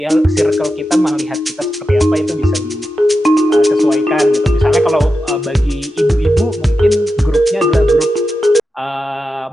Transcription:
0.10 D#4, cabasa
0.25 F4, udu
0.37 G#4, cabasa
0.52 cabasa
0.64 cabasa
0.92 D#4, cabasa
1.07 cabasa
1.19 cabasa
1.34 cabasa
1.46 cabasa
1.61 F4, cabasa
1.73 cabasa
1.89 G#4, udu
2.01 D#4, udu, cabasa
2.16 cabasa
2.28 cabasa
2.43 F4, udu
2.55 cabasa
2.70 cabasa
2.82 cabasa
2.98 G#4
3.10 cabasa
3.25 D#4, cabasa
3.37 F4, cabasa
3.52 G#4, cabasa
3.64 cabasa
3.79 D#4, cabasa
3.92 cabasa
4.07 F4
4.19 G#4, cabasa
4.34 cabasa
4.46 F4, kick, cabasa
4.61 G#4, udu
4.73 A#4, cabasa
4.88 cabasa
5.00 kick, cabasa
5.28 F4, cabasa
5.43 cabasa
5.55 kick, cabasa
5.70 cabasa
5.82 cabasa
5.98 G#4, cabasa
6.10 kick, cabasa
6.25 A#4, udu
6.37 F4, udu, cabasa
6.52 cabasa
6.64 kick, cabasa
6.79 G#4, udu
6.92 cabasa
7.07 cabasa
7.19 kick, cabasa
7.34 A#4, cabasa
7.46 cabasa
7.61 F4, cabasa
7.73 G#4, kick, cabasa
7.88 A#4, cabasa
8.01 cabasa
8.16 F4, cabasa
8.28 cabasa
8.43 G#4, cabasa
8.55 A#4, cabasa

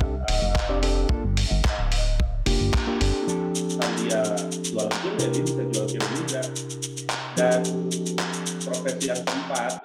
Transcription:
Already playing: C2
0.00 C4 D4 G4 A4, kick
0.28 D1, open hi-hat
0.42 F1
0.55 kick, clap
0.69 C4 D4 G4 D5
0.82 C4 D4 G4 A4, open hi-hat
1.09 G1 A#3 D4 F4 A4, kick
1.24 G1
1.37 open hi-hat
1.51 G1
1.65 kick, clap
1.78 D1
1.92 open hi-hat
2.20 kick
2.46 F1 A#3 D4 F4 G4, open hi-hat
2.60 G1
2.74 kick, clap
2.87 A#3 D4 F4 G4
3.00 G1 C4 D4 G4 A4, open hi-hat
3.27 F3 C4 D4 G4 A4, shaker
3.55 shaker
3.70 shaker
3.83 clap, shaker
3.97 shaker
4.10 shaker
4.24 shaker
4.37 shaker
4.52 shaker
4.65 shaker
4.79 shaker
4.92 clap, shaker
5.18 C3 D4 E4 G4 A#4, shaker
5.33 shaker
5.47 shaker
5.74 shaker
5.88 shaker
6.01 clap, shaker
6.15 shaker
6.28 shaker
6.42 shaker
6.56 shaker
6.70 shaker
6.83 shaker
6.97 shaker
7.10 clap, shaker
7.36 F3 C4 D4 G4 A4, shaker
7.51 shaker
7.65 shaker
7.92 shaker
8.06 shaker
8.19 clap, shaker
8.33 shaker
8.47 shaker
8.61 shaker
8.74 shaker
8.88 shaker
9.01 shaker
9.15 shaker
9.28 clap, shaker
9.56 shaker
9.69 shaker

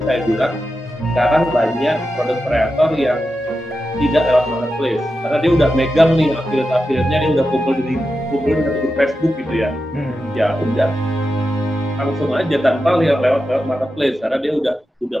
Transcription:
Already playing: C3 C4 D#4 G#4 C5 D#5
0.01 G#3 D#4 C5 F5
0.51 G#3 D#4 C5 D#5
0.83 A#2
0.87 C#4
0.92 F4
0.96 A#4
1.01 A#1 A#2 C#5 A#5
1.49 F3 F4 C#5 F5
1.75 G#5
2.00 F3 F4 C#5 G5
2.31 C#3
2.36 C#4
2.40 F4
2.45 A#4 F5
2.49 C#2 C#3 C#5
2.97 A#3 F4 C#5
3.47 A#3 F4 A#4 C#5
3.71 G5
3.79 A#2
3.83 C#4
3.88 G4
3.92 C#5 A#5
3.97 A#1 A#2
4.45 A#3 G4 C#5
4.71 G#5
4.94 A#3 G4 C#5 G5
5.28 C3
5.33 C4
5.37 G#4
5.42 D#5
5.47 C2 C3 D#5 C6
5.96 G#3 G#4 C5
6.22 A#5
6.46 G#3 G#4 C5 G#5
6.77 F3
6.81 C4
6.86 G#4
6.91 F2 C5
6.96 F1 G#4 G#5
7.21 A#5
7.45 G#3 G#4 C5 G#5
7.71 G5
7.77 C#3
7.82 C#4
7.86 G#4
7.91 C#2 A#4 C#5
7.95 C#2 A#3 G#4 A#4 F5
8.28 D#3
8.32 C4
8.37 G#4
8.41 C5
8.45 D#2 D#5
8.96 C4 G#4 C5
9.29 D#3
9.33 A#3
9.38 G4
9.42 C#5
9.46 D#2 C#4 G4 A#4
9.97 G#1 G#2 C4 D#4 G#4 C5
10.05 G#3
10.12 G#4
10.19 D#5
10.26 G#5

